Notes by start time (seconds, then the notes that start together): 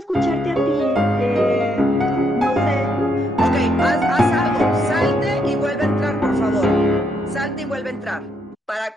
0.15 C#2 C#3 F5
0.56 G#3 C#4 G#4 C#5
0.80 D#5
0.96 G#1 G#2 F5
1.36 F#3 C4 G#4 D#5
1.60 F5
1.78 C#2 C#3
2.00 F#5
2.17 F3 C#4 G#4
2.41 G#5
2.56 G#1 G#2 F5
2.98 F3 C#4 G#4
3.38 F1 F2 A5
3.79 F3 C4 D#4 F5
4.02 F#5
4.19 A#1 A#2 F3 A#3 C#4 G#5
4.60 G#1 G#2 G#3 C4 D#4 F#5
4.85 D#5
5.01 C#2 C#3 C#5
5.42 G#3 C#4 F4
5.82 G#1 G#2
6.22 C2 C3
6.63 C#2 G#2 F3 G#3 C#4 F4